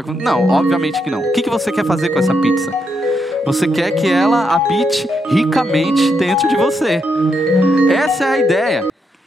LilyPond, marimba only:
\new Staff \with { instrumentName = "Marimba" } { \time 3/4 \key gis \minor \tempo 4 = 101 r8 b'16 r8. fis''16 r16 b'16 r16 cis''16 r16 | r8 b'16 r8. fis''16 r16 b'16 r16 cis''16 r16 | r8 cis''16 r8. gis''16 r16 cis''16 r16 dis''16 r16 | r8 cis''16 r8. gis''16 r16 cis''16 r16 dis''16 r16 |
r8 b'16 r8. fis''16 r16 b'16 r16 cis''16 r16 | }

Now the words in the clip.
coisa? Não, obviamente que não. O que você quer fazer com essa pizza? Você quer que ela habite ricamente dentro de você. Essa é a ideia.